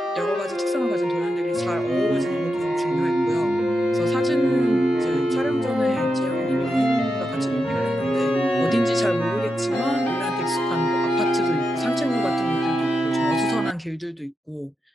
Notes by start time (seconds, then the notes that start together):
Already playing: G4 D#5
0.17 G#4 C#5
0.34 G4
0.51 F4 C5
1.03 A#4
1.20 G#4
1.37 C5
1.54 A#2 F4 C#5
1.89 C3 D#5
2.06 C#3
2.23 D#3 C#5
2.40 F3
2.56 D#3 A#4
2.90 C#3
3.07 C3
3.24 A#2
3.41 G#2
3.58 A2 C5
3.92 A#2
4.26 C3
4.43 C#3
4.60 C3 A4
4.94 D#3
5.11 C#3
5.28 C3
5.45 A#2
5.62 A2 C4 C5
5.96 C3 D#4
6.30 D#3 F4
6.47 C#3
6.64 C3 A4 F5
6.98 A#2 D#5
7.15 A2
7.32 C#3 C#5
7.49 C3
7.66 A#2 A#4
8.00 C3 G#4
8.34 C#3 F#4
8.52 C3
8.69 A#2 F4
9.20 D#4
9.37 C#4
9.55 F4
9.71 C3 C4 G#4 F5
10.06 D#4 G5
10.24 G#5
10.40 F4 A#5
10.56 C6
10.74 A#5
11.08 G#5
11.25 G5
11.43 F5
11.59 D#5
11.76 E4 G4 E5
12.10 F5
12.45 G5
12.62 G#5
12.79 E4 G5
13.13 A#5
13.31 G#5
13.48 G5
13.65 F5